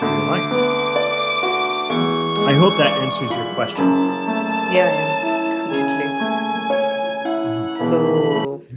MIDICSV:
0, 0, Header, 1, 3, 480
1, 0, Start_track
1, 0, Tempo, 940439
1, 9, Time_signature, 4, 2, 24, 8
1, 1929, Tempo, 967742
1, 2889, Tempo, 995025
1, 3369, Tempo, 1081081
1, 4141, End_track
2, 0, Start_track
2, 0, Title_t, "Violin"
2, 0, Program_c, 0, 40
2, 2, Note_on_c, 0, 86, 115
2, 970, Note_on_c, 0, 85, 103
2, 978, Note_off_c, 0, 86, 0
2, 1688, Note_on_c, 0, 83, 90
2, 1696, Note_off_c, 0, 85, 0
2, 1917, Note_on_c, 0, 81, 105
2, 1924, Note_off_c, 0, 83, 0
2, 2883, Note_off_c, 0, 81, 0
2, 2891, Note_on_c, 0, 80, 87
2, 3606, Note_on_c, 0, 78, 69
2, 3612, Note_off_c, 0, 80, 0
2, 3841, Note_off_c, 0, 78, 0
2, 3844, Note_on_c, 0, 83, 83
2, 4141, Note_off_c, 0, 83, 0
2, 4141, End_track
3, 0, Start_track
3, 0, Title_t, "Grand piano"
3, 0, Program_c, 1, 0
3, 0, Control_c, 1, 64, 127
3, 8, Note_on_c, 1, 38, 71
3, 17, Control_c, 1, 64, 0
3, 112, Control_c, 1, 64, 127
3, 259, Note_on_c, 1, 59, 53
3, 488, Note_on_c, 1, 74, 61
3, 637, Note_off_c, 1, 59, 0
3, 729, Note_on_c, 1, 66, 66
3, 870, Note_off_c, 1, 74, 0
3, 946, Note_off_c, 1, 38, 0
3, 967, Note_off_c, 1, 66, 0
3, 967, Note_on_c, 1, 40, 66
3, 974, Control_c, 1, 64, 0
3, 1062, Control_c, 1, 64, 127
3, 1207, Note_on_c, 1, 56, 56
3, 1448, Note_on_c, 1, 74, 63
3, 1591, Note_off_c, 1, 56, 0
3, 1685, Note_on_c, 1, 65, 51
3, 1833, Note_off_c, 1, 74, 0
3, 1909, Note_off_c, 1, 40, 0
3, 1927, Note_on_c, 1, 30, 63
3, 1929, Note_off_c, 1, 65, 0
3, 1935, Note_on_c, 1, 42, 65
3, 1938, Control_c, 1, 64, 0
3, 2019, Control_c, 1, 64, 127
3, 2173, Note_on_c, 1, 57, 48
3, 2408, Note_on_c, 1, 73, 54
3, 2556, Note_off_c, 1, 57, 0
3, 2646, Note_on_c, 1, 64, 50
3, 2791, Note_off_c, 1, 73, 0
3, 2868, Note_off_c, 1, 30, 0
3, 2872, Note_off_c, 1, 42, 0
3, 2886, Note_on_c, 1, 49, 49
3, 3030, Note_off_c, 1, 64, 0
3, 3123, Note_on_c, 1, 57, 49
3, 3269, Note_off_c, 1, 49, 0
3, 3364, Note_on_c, 1, 73, 50
3, 3508, Note_off_c, 1, 57, 0
3, 3607, Note_on_c, 1, 64, 48
3, 3753, Note_off_c, 1, 73, 0
3, 3850, Note_on_c, 1, 28, 54
3, 3853, Note_off_c, 1, 64, 0
3, 3856, Note_on_c, 1, 40, 54
3, 3860, Control_c, 1, 64, 0
3, 3950, Control_c, 1, 64, 127
3, 4093, Note_on_c, 1, 57, 40
3, 4141, Note_off_c, 1, 28, 0
3, 4141, Note_off_c, 1, 40, 0
3, 4141, Note_off_c, 1, 57, 0
3, 4141, End_track
0, 0, End_of_file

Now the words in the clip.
of your life. I hope that answers your question. Yeah yeah completely. Mm-hmm. so